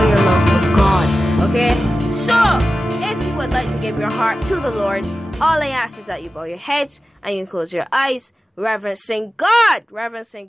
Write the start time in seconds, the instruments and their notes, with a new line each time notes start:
Already playing: picked electric bass C2, clean electric guitar A2 D3 A3 F4, string machine F4 A4 D5 F5
0.02 mid tom
0.17 clean electric guitar A2 D3 A3 F4, mid tom
0.32 floor tom
0.47 clean electric guitar D3 A3 F4, floor tom
0.63 floor tom
0.76 clean electric guitar D2 A2 D3 A3 F4, picked electric bass D2, string machine F4 A4 D5 F5, kick, crash
1.09 closed hi-hat
1.38 picked electric bass F2, closed hi-hat
1.69 kick, snare, closed hi-hat
1.84 picked electric bass A1
2.00 closed hi-hat
2.29 clean electric guitar D2 A2 D3 A3 F4, closed hi-hat
2.44 picked electric bass C2
2.59 picked electric bass A1, clean electric guitar D2 A2 D3 A3 F4, kick, closed hi-hat
2.90 closed hi-hat
3.21 picked electric bass D2, closed hi-hat
3.51 kick, snare, closed hi-hat
3.67 picked electric bass D2
3.82 closed hi-hat
3.97 picked electric bass D3
4.10 clean electric guitar D2 A2 D3 A3 F4, closed hi-hat
4.41 clean electric guitar D2 A2 D3 A3 F4, picked electric bass D2, string machine G5, kick, closed hi-hat
4.72 closed hi-hat
5.03 picked electric bass F2, closed hi-hat
5.33 kick, snare, closed hi-hat
5.49 picked electric bass A1
5.64 closed hi-hat
5.93 clean electric guitar D2 A2 D3 A3 F4, closed hi-hat
6.10 picked electric bass C2
6.23 picked electric bass A1, clean electric guitar D2 A2 D3 A3 F4, kick, closed hi-hat
6.56 closed hi-hat
6.85 picked electric bass D2, closed hi-hat
7.16 kick, snare
7.31 picked electric bass D2, high tom
7.46 mid tom
7.62 picked electric bass D3, snare
7.75 clean electric guitar D2 A2 D3 A3 F4, floor tom
7.93 snare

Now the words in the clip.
your love for God. Okay? So, if you would like to give your heart to the Lord, all I ask is that you bow your heads and you close your eyes, reverencing God. Reverencing